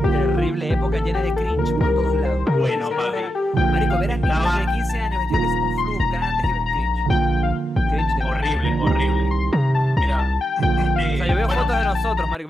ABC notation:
X:1
M:4/4
L:1/16
Q:1/4=136
K:Bb
V:1 name="Synth keys"
G3 F z2 G2 A2 G2 A2 B2 | B4 c2 B2 A2 B2 A2 G2 | g3 f z2 g2 a2 g2 a2 b2 | b4 c'2 b2 a2 b2 b4 |
g3 f z2 g2 a2 g2 a2 b2 | b4 c'2 b2 a2 b2 a2 g2 | g3 f z2 g2 a2 g2 a2 b2 |]
V:2 name="Grand piano" clef=bass
[D,F,B,F]12- [D,F,B,F]2 [D,F,B,D]2 | [E,G,CG]16 | [D,F,B,F]16 | [E,F,B,F]16 |
[D,F,B,F]12- [D,F,B,F]2 [D,F,B,D]2 | [E,G,CG]16 | [D,F,B,F]16 |]
V:3 name="808-style bass" clef=bass
B,,,4 z2 A,,,6- A,,, D,,3/2 A,,,3/2 | C,,6 C,2 z8 | B,,,3 A,,,3/2 B,,,3/2 B,,,8- B,,,2 | E,,,6 E,,,4 E,,,3 B,,,3 |
B,,,4 z2 A,,,6- A,,, D,,3/2 A,,,3/2 | C,,6 C,4 C,,4 z2 | B,,,3 A,,,3/2 B,,,3/2 B,,,8- B,,,2 |]